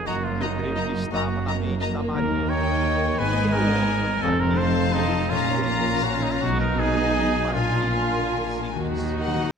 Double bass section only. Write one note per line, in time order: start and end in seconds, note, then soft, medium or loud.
0.08 1.00 F#1 medium
1.12 2.03 F#1 medium
2.15 3.07 D#2 medium
3.19 4.10 G#1 medium
4.23 5.18 F1 medium
5.30 6.28 A#1 medium
6.41 7.40 B1 medium
7.54 8.61 A#1 medium
8.76 9.51 D#2 medium